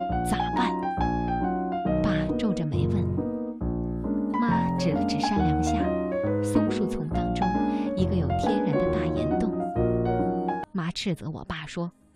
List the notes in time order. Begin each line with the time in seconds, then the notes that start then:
0.09 A#1 F#5
0.40 G#5
0.53 F#3 C#4 D#4 F4 A#5
0.83 G5
0.97 A#1 G#5
1.28 G5
1.40 F#3 C#4 D#4 F4 F#5
1.72 F5
1.85 B1 D#3 D#5
2.28 A#3 B3 D#4
2.73 F#1 A#2
3.17 A#3 B3 D#4
3.61 A#1
4.04 G#3 A#3 C#4 D4
4.34 B5
4.48 F1 F2 A#5
4.78 C#5
4.92 G#3 A#3 C#4 D4 F5
5.23 G#5
5.36 D#2 D#3 F#5
5.67 F5
5.80 F#3 C#4 D#4 F4
5.84 D#5
6.12 C#5
6.23 G#2 B4
6.55 D#4
6.66 G#3 A#3 B3 F#4
7.11 A#1 F5
7.42 G#5
7.54 G#3 A#3 C#4 D4
7.86 C#5
7.98 F1
8.30 F5
8.43 G#3 A#3 C#4 D4 B4 G#5
8.73 F4 F#4 C#5
8.87 D#2 D#3
9.09 C#5
9.17 D#5
9.31 F3 F#3 C#4 D#4 F#5
9.53 D#5
9.60 F5
9.75 A#1 A#2 F#4 A#4 D#5
10.05 A#4 C#5 F#5
10.19 F3 F#3 C#4 D#4
10.48 G#5